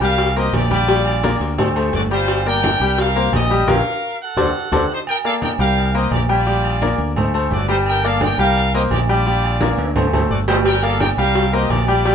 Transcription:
0.00 C2 G3 G4 A#4 F5 G5
0.18 cowbell, high conga, low agogo
0.36 A#3 G4 A#4 C5 D#5
0.53 A#1 G4 D5, cowbell, high conga, low timbale, low agogo
0.71 G3 F4 G4 D5 G5, high conga
0.88 G3 G4 G5, cowbell, low agogo
1.06 high conga, low agogo
1.23 A#3 A#4 D5, cowbell, high conga, low timbale, low agogo
1.40 D2, cowbell
1.58 A3 A4 C5, cowbell, high conga, low conga, low agogo
1.76 A3 A4 C5, high conga, low agogo
1.93 G1 F#4 D5, cowbell, high conga, low timbale
2.11 G3 F4 G4 C5 G5, low agogo
2.28 cowbell, high conga, low agogo
2.46 A#3 A#4 D5 G5, high conga, low agogo
2.63 cowbell, high conga, low timbale, low agogo
2.80 C2 G3 G4 G5
2.98 A#4 F5, cowbell, low agogo
3.16 A#3 A#4 C5
3.32 A#1 G4 D#5, cowbell, high conga, low timbale, low agogo
3.51 G3 G4 G5
3.67 A#1 F4 G4 A#4 F5, cowbell, high conga, high timbale
4.22 A4 F#5
4.37 D2 A4 C5 D5, cowbell, high conga, high timbale
4.72 D2 F#4 A4 C5 D5, cowbell, high conga, high timbale
4.93 D#4 C5
5.07 A#4 G5, high conga, low agogo
5.24 A#3 A4 A#4 D5 F5, high conga, low agogo
5.42 A#4 G5, high conga, low timbale, low agogo
5.59 C2 G3 G4 A#4 F5 G5
5.77 low agogo
5.94 A#3 G4 A#4 C5 D#5, high conga
6.11 A#1 G4 D5, high conga, low timbale, low agogo
6.29 G3 F4 G4 D5 G5
6.46 G3 G4 G5, high conga, low agogo
6.64 high conga, low agogo
6.81 A#3 A#4 D5, high conga, low timbale, low agogo
6.98 D2, high conga
7.16 A3 A4 C5, high conga, low conga, low agogo
7.34 A3 A4 C5, high conga, low agogo
7.51 G1 F#4 D5, high conga, low timbale
7.69 G3 D#4 G4 C5 G5, low agogo
7.86 A#4 G5, high conga, low agogo
8.04 A#3 A4 A#4 D5 F5, high conga, low agogo
8.21 A#4 G5, high conga, low timbale, low agogo
8.38 C2 G3 G4 A#4 F5 G5
8.56 low agogo
8.74 A#3 G4 A#4 C5 D#5
8.90 A#1 G4 D5, high conga, low timbale, low agogo
9.09 G3 F4 G4 D5 G5
9.26 G3 G4 G5, low agogo
9.44 low agogo
9.61 A#3 A#4 D5, high conga, high timbale, low agogo
9.77 D2, high conga, high timbale
9.96 A3 A4 C5, high conga, low conga, high timbale, low agogo
10.13 A3 A4 C5, high conga, low conga, low timbale, low agogo
10.30 G1 F#4 D5, high conga
10.48 G3 D#4 G4 C5 G5, low timbale, low agogo
10.65 A#4 G5, cowbell, high conga, low agogo
10.82 A#3 A4 A#4 D5 F5, high conga, low agogo
11.00 A#4 G5, cowbell, high conga, low timbale, low agogo
11.17 C2 G3 G4 A#4 F5 G5
11.35 cowbell, low agogo
11.53 A#3 G4 A#4 C5 D#5, high conga
11.70 A#1 G4 D5, cowbell, high conga, low timbale, low agogo
11.88 G3 F4 G4 D5 G5
12.05 G3 G4 G5, cowbell, low agogo

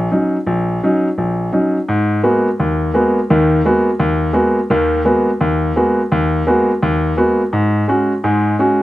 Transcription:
0.11 F#3 C#4 D#4
0.47 A#1
0.84 F#3 C#4 D#4
1.18 A#1
1.52 F#3 C#4 D#4
1.89 G#2
2.23 G#3 A#3 B3 F#4
2.60 D#2
2.94 G#3 A#3 B3 F#4
3.30 D#2 D#3
3.65 G#3 A#3 B3 F#4
3.99 D#2
4.33 G#3 A#3 B3 F#4
4.70 D#2 D#3
5.05 G#3 A#3 B3 F#4
5.41 D#2
5.76 G#3 A#3 B3 F#4
6.12 D#2
6.47 G#3 A#3 B3 F#4
6.82 D#2
7.17 G#3 A#3 B3 F#4
7.53 G#2
7.88 G#3 C#4 F#4
8.24 G#2 G#3
8.59 G#3 C#4 F#4

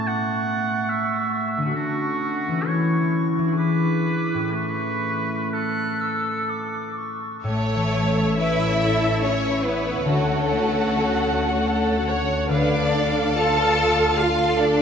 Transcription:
Already playing: A2 A3 C#4 E4 A4 C#6
0.07 F#5
0.90 E5
1.57 D3
1.62 C#4
1.66 F#4
1.71 A4
1.75 D4 F#4 C#6
2.48 E3
2.53 C#4
2.57 E4
2.62 A4 C#6
2.67 E4 C#5
3.39 E3
3.43 D4
3.48 E4
3.52 E4 G#4
3.57 B4 D6
4.34 A2
4.39 C#4
4.43 E4
4.48 A4
4.52 A3 B4 C#6
5.52 A4 F#6
6.00 E6
6.49 D6
6.97 C#6
7.44 A1 A2 A3 A4 C#5 E5
7.75 E3
8.07 C#4
8.38 E4 B4 E5
8.67 A4
8.83 A4
8.96 C#5
9.23 C#4 E4 A4 C#5
9.51 E4
9.65 B3 B4
9.78 C#4
10.05 D2 D3 A3 F#4 A4 F#5
10.33 A3
10.46 F#4
10.60 C#4
10.88 F#4
11.15 A4
11.42 C#5
11.67 A4
11.96 F#4
12.09 C#5
12.22 C#4
12.49 D3 D4 A4 B4 D5 F5
12.78 A3
12.91 A4
13.07 D4
13.35 F4 A4 A5
13.64 A4
13.92 D5
14.17 F4 A4 F5
14.45 F4
14.57 D4 D5
14.72 D4

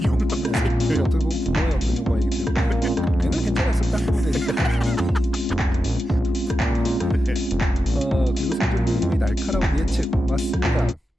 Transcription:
0.04 A#1 G#3 C4 C#4 F4, kick
0.20 closed hi-hat
0.30 open hi-hat
0.45 cross-stick, closed hi-hat
0.55 A#2, kick, clap
0.70 closed hi-hat
0.80 G#3 C4 C#4 F4, open hi-hat
0.95 F2, closed hi-hat
1.05 kick
1.21 closed hi-hat
1.31 open hi-hat
1.46 F1, closed hi-hat
1.56 kick, clap
1.71 closed hi-hat
1.81 A#1, open hi-hat
1.96 closed hi-hat
2.06 A#1 G#3 C4 C#4 F4, kick
2.22 closed hi-hat
2.32 open hi-hat
2.47 kick, cross-stick, closed hi-hat
2.57 A#2, kick, clap
2.72 closed hi-hat
2.81 G#3 C4 C#4 F4, open hi-hat
2.97 F2, cross-stick, closed hi-hat
3.07 kick
3.22 closed hi-hat
3.32 A#1, open hi-hat
3.48 closed hi-hat
3.58 kick, clap
3.73 A#1, closed hi-hat
3.83 open hi-hat
3.98 closed hi-hat
4.08 A#1 G#3 C4 C#4 F4, kick
4.23 closed hi-hat
4.33 open hi-hat
4.48 cross-stick, closed hi-hat
4.58 A#2, kick, clap
4.74 closed hi-hat
4.83 G#3 C4 C#4 F4, open hi-hat
4.99 F2, closed hi-hat
5.09 kick
5.24 closed hi-hat
5.34 open hi-hat
5.49 F1, closed hi-hat
5.59 kick, clap
5.74 closed hi-hat
5.84 A#1, open hi-hat
6.00 closed hi-hat
6.09 A#1 G#3 C4 C#4 F4, kick
6.25 closed hi-hat
6.35 open hi-hat
6.50 kick, cross-stick, closed hi-hat
6.60 A#2, kick, clap
6.75 closed hi-hat
6.85 G#3 C4 C#4 F4, open hi-hat
7.00 F2, cross-stick, closed hi-hat
7.10 kick
7.26 closed hi-hat
7.36 open hi-hat
7.51 F1, closed hi-hat
7.61 kick, clap
7.76 closed hi-hat
7.86 A#1, open hi-hat
8.01 closed hi-hat
8.11 A#1 G#3 C4 C#4 F4, kick
8.27 closed hi-hat
8.36 open hi-hat
8.52 cross-stick, closed hi-hat
8.62 A#2, kick, clap
8.77 closed hi-hat
8.87 G#3 C4 C#4 F4, open hi-hat
9.02 F2, closed hi-hat
9.12 kick
9.27 closed hi-hat
9.37 open hi-hat
9.53 F1, closed hi-hat
9.63 kick, clap
9.78 closed hi-hat
9.88 A#1, open hi-hat
10.03 closed hi-hat
10.13 A#1 G#3 C4 C#4 F4, kick
10.28 closed hi-hat
10.38 open hi-hat
10.53 kick, cross-stick, closed hi-hat
10.63 A#2, kick, clap
10.79 closed hi-hat
10.88 G#3 C4 C#4 F4, open hi-hat

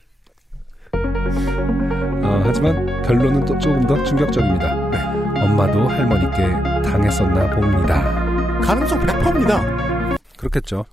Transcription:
0.93 F#1 C#3 F#3 A#3 F#4 A#4
1.04 C#4
1.15 C#3 F#3 A#3 F#4 A#4
1.26 C#4 F#4
1.36 C#3 F#3 A#3 C#4 F#4
1.47 C#4 A#4
1.58 C#3 F#3 A#3 C#4 F#4
1.69 A#3 C#4
1.80 C#3 F#3 A#3 C#4 F#4
1.90 C#4 A#4
2.01 C#3 F#3 A#3 C#4 F#4
2.12 C#4 F#4
2.23 C#3 F#3 A#3 F#4 G#4
2.34 C#4
2.44 C#3 F#3 A#3 F#4 A#4
2.55 A#3 C#4
2.66 F#1 C#3 F#3 A#3 F#4 C#5
2.77 C#4 F#4
2.88 C#3 F#3 A#3 F#4 C#5
2.98 F#4
3.09 C#3 F#3 A#3 F#4
3.20 C#4 C#5
3.31 C#3 F#3 A#3 F#4
3.42 A#3 F#4
3.52 C#3 F#3 A#3 F#4
3.63 C#4 C#5
3.74 C#3 F#3 A#3 F#4
3.84 F#4
3.95 C#3 F#3 A#3 F#4 C5
4.06 C#4 F#4
4.17 C#3 F#3 A#3 F#4 C#5
4.28 A#3 F#4
4.38 C#2 C#3 F3 G#3 F4 F5
4.49 C#4 G#4
4.60 C#3 F3 G#3 F4 F5
4.71 F4 G#4
4.81 C#3 F3 G#3 F4 G#4
4.92 C#4 F5
5.03 C#3 F3 G#3 F4 G#4
5.14 G#3 G#4
5.24 C#3 F3 G#3 F4 G#4
5.36 C#4 F5
5.46 C#3 F3 G#3 F4 G#4
5.57 F4 G#4
5.67 C#3 F3 G#3 F4 D#5
5.78 C#4 G#4
5.89 C#3 F3 G#3 F4 F5
6.00 G#3 G#4
6.11 C#2 C#3 F3 G#3 F4 F5
6.22 C#4 G#4
6.32 C#3 F3 G#3 F4 F5
6.43 F4 G#4
6.54 C#3 F3 G#3 F4 G#4
6.65 C#4 F5
6.76 C#3 F3 G#3 F4 G#4
6.87 G#3 G#4
6.97 C#3 F3 G#3 F4 G#4
7.08 C#4 F5
7.19 C#3 F3 G#3 F4 G#4
7.30 C#4 G#4
7.41 C#3 F3 G#3 F4 D#5
7.51 G#4 F5
7.62 C#3 F3 G#3 F4 C#5
7.73 G#3 G#4
7.84 A#1 C#3 F3 A#3 F4 D#5
7.95 C#4 F4
8.05 C#3 F3 A#3 F4 D#5
8.16 F4
8.27 C#3 F3 A#3 F4
8.38 C#4 D#5
8.49 C#3 F3 A#3 F4
8.59 A#3 F4
8.70 C#3 F3 A#3 F4
8.81 C#4 D#5
8.92 C#3 F3 A#3 F4
9.03 F4
9.13 C#3 F3 A#3 F4 C#5
9.24 C#4 F4
9.35 C#3 F3 A#3 F4 D#5
9.46 A#3 F4
9.56 A#1 C#3 F3 A#3 F4 C#5
9.67 C#4 F4
9.78 C#3 F3 A#3 F4 C#5
9.89 F4
10.00 C#3 F3 A#3 F4
10.10 C#4 C#5

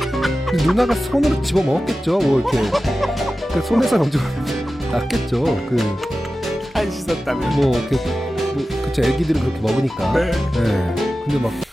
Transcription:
Already playing: B1 D5
0.12 D#3 G3 C4 D#4 G4 C#5, snare
0.25 C2 C3 G3 C4 D#4 G4 C5, brush sweep, kick, snare
0.47 B4
0.58 A1 C3 G3 C4 D#4 G4 A4, kick, snare, hi-hat pedal
0.78 G4, snare
0.90 B1 C3 G3 C4 D#4 F#4 G4, brush sweep, kick, snare
1.23 C2 C3 D#3 G3 C4 D#4 G4, kick, snare, hi-hat pedal
1.43 snare
1.55 D2 D3 F#3 A3 D4 F#4, brush sweep, kick, snare
1.74 F#3 A3 D4 F#4 A4
1.87 D3 F#3 A3 D4 F#4, kick, snare, hi-hat pedal
2.08 snare
2.20 B1 D3 F#3 A3 D4 F#4 A4, brush sweep, kick, snare
2.52 A1 D3 F#3 A3 D4 F#4, hi-hat pedal
2.63 snare
2.73 snare
2.83 G1 D3 F#3 A3 B3 D4 G4 D5 E5, brush sweep, kick, snare, crash
2.88 F5
3.08 D5 F5
3.17 D3 F#3 B3 D4 G4 D5 F5, kick, snare, hi-hat pedal
3.37 snare
3.41 B4 D5
3.49 D2 D3 F#3 B3 D4 G4 B4 D5, brush sweep, kick, snare
3.70 F#3 A3 B3 B4 D5
3.80 D3 F#3 B3 D4 G4 C#5, kick, snare, hi-hat pedal
3.84 D5
4.02 snare
4.14 C2 C3 G3 B3 E4 G4, brush sweep, kick, snare
4.36 D3 E3 B3
4.47 D2 C3 G3 B3 E4 G4, kick, snare, hi-hat pedal
4.67 snare
4.80 C2 C3 G3 B3 E4 G4, brush sweep, kick, snare
5.02 G5
5.12 B1 C3 G3 B3 E4 G4, kick, snare, hi-hat pedal
5.33 snare
5.44 A1 C#3 E3 G3 B3 C#4 E4 A4 F5, brush sweep, kick, snare
5.76 E3 G3 C#4 E4 A4 B4, kick, snare, hi-hat pedal
5.81 C5
5.98 A#4, snare
6.10 E1 E3 G3 C#4 E4 A4, brush sweep, kick, snare
6.34 A4
6.42 E3 G3 C#4 E4 A4, kick, snare, hi-hat pedal
6.63 snare
6.74 D2 D3 E3 F#3 A3 D4 E4 F#4, brush sweep, kick, snare
7.08 B1 D3 F#3 A3 E4 F#4, kick, snare, hi-hat pedal
7.28 E3 F#3 D4 B5
7.41 C2 D3 F#3 A3 E4 F#4 A5
7.51 snare
7.62 E5, floor tom
7.72 D2 D3 F#3 A3 E4 F#4 D5, snare, hi-hat pedal
7.93 B4, kick, crash
8.04 E2 E3 G3 B3 E4 G4 A4, brush sweep, kick, snare
8.27 G4
8.35 E3 B3 E4 F#4 G4, kick, snare, hi-hat pedal
8.40 G4
8.58 snare
8.70 B1 E3 B3 E4 G4, brush sweep, kick, snare
9.02 E3 B3 E4 G4, kick, snare, hi-hat pedal
9.22 snare
9.34 E2 C#3 E3 G3 A3 B3 C#4 G4, brush sweep, kick, snare
9.67 A1 E3 A3 C#4 G4, kick, snare, hi-hat pedal
9.87 B5, snare
9.99 B1 E3 A3 C#4 G4 A5, brush sweep, kick, snare
10.22 E5
10.32 C#2 E3 A3 C#4 G4 C5, kick, snare, hi-hat pedal
10.52 B4, snare
10.64 D2 D3 E3 F#3 A3 C4 F#4 A4, brush sweep, kick, snare
10.88 F4
10.95 D3 A3 C4 F#4 G#4 A4, kick, snare, hi-hat pedal
11.00 A4
11.29 A1 D3 A3 C4 F#4 A4, brush sweep, kick, snare
11.50 E3 F#3 C4

